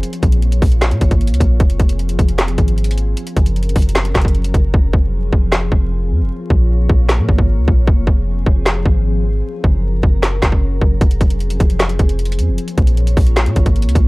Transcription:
0.03 ambient pad A#3 F4 C#5, closed hi-hat
0.13 closed hi-hat
0.23 808-style bass A#1, kick, closed hi-hat
0.32 closed hi-hat
0.42 closed hi-hat
0.52 closed hi-hat
0.62 808-style bass A#1, kick, open hi-hat
0.72 closed hi-hat
0.81 snare, clap, closed hi-hat
0.91 808-style bass A#2, closed hi-hat
1.01 808-style bass G#1, kick, closed hi-hat
1.11 kick, closed hi-hat
1.21 closed hi-hat
1.27 808-style bass C#2, closed hi-hat
1.34 closed hi-hat
1.40 808-style bass A#1, kick, closed hi-hat
1.60 808-style bass F1, ambient pad F3 C4 G#4, kick, closed hi-hat
1.70 closed hi-hat
1.80 808-style bass F1, kick, closed hi-hat
1.89 closed hi-hat
1.99 closed hi-hat
2.09 closed hi-hat
2.19 808-style bass F1, kick, closed hi-hat
2.29 closed hi-hat
2.38 snare, clap, closed hi-hat
2.48 closed hi-hat
2.58 808-style bass G#1, kick, closed hi-hat
2.68 closed hi-hat
2.78 closed hi-hat
2.84 closed hi-hat
2.91 closed hi-hat
2.98 closed hi-hat
3.17 ambient pad F#3 C#4 A#4, closed hi-hat
3.27 closed hi-hat
3.37 808-style bass F#1, kick, closed hi-hat
3.46 closed hi-hat
3.56 closed hi-hat
3.63 closed hi-hat
3.69 closed hi-hat
3.76 808-style bass F#1, kick, closed hi-hat, open hi-hat
3.82 closed hi-hat
3.89 closed hi-hat
3.95 snare, clap, closed hi-hat
4.05 closed hi-hat
4.15 808-style bass F#1, kick, snare, clap, closed hi-hat
4.22 kick, closed hi-hat
4.28 closed hi-hat
4.35 closed hi-hat
4.44 closed hi-hat
4.54 808-style bass F#1, kick, closed hi-hat
4.74 808-style bass F1, ambient pad F3 C4 G#4, kick
4.93 808-style bass F1, kick
5.33 808-style bass F1, kick
5.52 snare, clap
5.72 808-style bass F1, kick
6.11 808-style bass F2
6.21 808-style bass F1
6.31 ambient pad A#3 F4 C#5
6.50 808-style bass A#1, kick
6.89 808-style bass A#1, kick
7.09 snare, clap
7.19 808-style bass A#2
7.29 808-style bass G#1, kick
7.38 kick
7.58 808-style bass C#2
7.68 808-style bass A#1, kick
7.87 808-style bass F1, ambient pad F3 C4 G#4, kick
8.07 808-style bass F1, kick
8.46 808-style bass F1, kick
8.66 snare, clap
8.86 808-style bass G#1, kick
9.45 ambient pad F#3 C#4 A#4
9.64 808-style bass F#1, kick
10.03 808-style bass F#1, kick
10.23 snare, clap
10.42 808-style bass F#1, kick, snare, clap
10.52 kick
10.82 808-style bass F#1, kick
11.01 808-style bass F1, ambient pad F3 C4 G#4, kick, closed hi-hat
11.11 closed hi-hat
11.21 808-style bass F1, kick, closed hi-hat
11.30 closed hi-hat
11.40 closed hi-hat
11.50 closed hi-hat
11.60 808-style bass F1, kick, closed hi-hat
11.70 closed hi-hat
11.80 snare, clap, closed hi-hat
11.89 closed hi-hat
11.99 808-style bass F1, kick, closed hi-hat
12.09 closed hi-hat
12.19 closed hi-hat
12.25 closed hi-hat
12.32 closed hi-hat
12.38 808-style bass F2, closed hi-hat
12.48 808-style bass F1
12.58 ambient pad A#3 F4 C#5, closed hi-hat
12.68 closed hi-hat
12.78 808-style bass A#1, kick, closed hi-hat
12.87 closed hi-hat
12.97 closed hi-hat
13.07 closed hi-hat
13.17 808-style bass A#1, kick, open hi-hat
13.27 closed hi-hat
13.36 snare, clap, closed hi-hat
13.46 808-style bass A#2, closed hi-hat
13.56 808-style bass G#1, kick, closed hi-hat
13.66 kick, closed hi-hat
13.76 closed hi-hat
13.82 808-style bass C#2, closed hi-hat
13.89 closed hi-hat
13.95 808-style bass A#1, kick, closed hi-hat

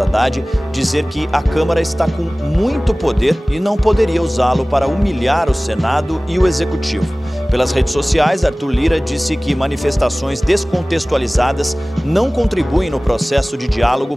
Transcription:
Already playing: fm bass D2, upright piano A3 B3 D4 G4, tonewheel organ G4 E5 A5 D6
0.07 kick
0.22 vibraphone B4, closed hi-hat
0.40 vibraphone A4
0.52 fm bass D2, vibraphone G4, kick, closed hi-hat
0.83 fm bass E2, snare, closed hi-hat
1.15 fm bass C#2, closed hi-hat
1.43 fm bass D2, upright piano D3 A3, vibraphone A4, tonewheel organ A4 F#5 C#6, kick, closed hi-hat
1.48 upright piano C#4 F#4
1.77 closed hi-hat
2.06 snare, closed hi-hat
2.38 vibraphone D5, closed hi-hat
2.55 fm bass C#2, kick
2.67 fm bass D2, upright piano D3 B3 C#4, tonewheel organ G#4, vibraphone B4, closed hi-hat
2.73 upright piano F#4 G#4
2.86 vibraphone A4, kick
2.99 fm bass B1, vibraphone G#4, closed hi-hat
3.17 kick
3.31 snare, closed hi-hat
3.48 kick
3.62 open hi-hat
3.79 fm bass C#2, kick
3.90 fm bass D2, upright piano G3 B3 E4, tonewheel organ G3 F#5 B5, kick, closed hi-hat
3.94 vibraphone B4
4.00 upright piano F#4
4.24 closed hi-hat
4.54 snare, closed hi-hat
4.82 upright piano A3 D4, tonewheel organ E5 A5
4.86 fm bass D2, upright piano B3 G4, vibraphone D5, closed hi-hat
5.02 kick
5.16 vibraphone B4, closed hi-hat
5.35 vibraphone A4
5.47 fm bass D2, vibraphone G4, kick, closed hi-hat
5.78 fm bass E2, snare, closed hi-hat
6.10 fm bass C#2, closed hi-hat
6.38 fm bass D2, upright piano D3 A3, vibraphone A4, tonewheel organ A4 F#5 C#6, kick, closed hi-hat
6.43 upright piano C#4 F#4
6.72 closed hi-hat
7.01 snare, closed hi-hat
7.33 vibraphone D5, closed hi-hat
7.49 fm bass C#2, kick
7.62 fm bass D2, upright piano D3 B3 C#4, tonewheel organ G#4, vibraphone B4, closed hi-hat
7.68 upright piano F#4 G#4
7.80 vibraphone A4, kick
7.94 fm bass B1, vibraphone G#4, closed hi-hat
8.12 kick
8.26 snare, closed hi-hat
8.43 kick
8.57 closed hi-hat
8.74 fm bass C#2, kick
8.85 fm bass D2, upright piano G3 B3 E4, tonewheel organ G3 F#5 B5 D6, vibraphone B4, kick, closed hi-hat
8.95 upright piano F#4
9.19 closed hi-hat
9.49 snare, closed hi-hat
9.76 upright piano A3 D4, tonewheel organ G4 E5 A5
9.81 fm bass D2, upright piano B3 G4, vibraphone D5, closed hi-hat
9.97 kick
10.12 vibraphone B4, closed hi-hat
10.29 vibraphone A4
10.42 fm bass D2, vibraphone G4, kick, closed hi-hat
10.73 fm bass E2, snare, closed hi-hat
11.05 fm bass C#2, open hi-hat
11.33 fm bass D2, upright piano D3 A3, vibraphone A4, tonewheel organ A4 F#5 C#6, kick, closed hi-hat
11.38 upright piano C#4 F#4
11.66 closed hi-hat
11.96 snare, closed hi-hat
12.28 vibraphone D5, closed hi-hat
12.44 fm bass C#2, kick
12.57 fm bass D2, upright piano D3 B3 C#4, tonewheel organ G#4, vibraphone B4, closed hi-hat
12.62 upright piano F#4 G#4
12.76 vibraphone A4, kick
12.89 fm bass B1, vibraphone G#4, closed hi-hat
13.07 kick
13.21 snare, closed hi-hat
13.38 kick
13.52 open hi-hat
13.69 fm bass C#2, kick
13.80 upright piano G3 B3 E4, tonewheel organ G3 F#5 B5, vibraphone B4, kick, closed hi-hat
13.90 upright piano F#4

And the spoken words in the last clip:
Haddad, dizer que a Câmara está com muito poder e não poderia usá-lo para humilhar o Senado e o Executivo. Pelas redes sociais, Arthur Lira disse que manifestações descontextualizadas não contribuem no processo de diálogo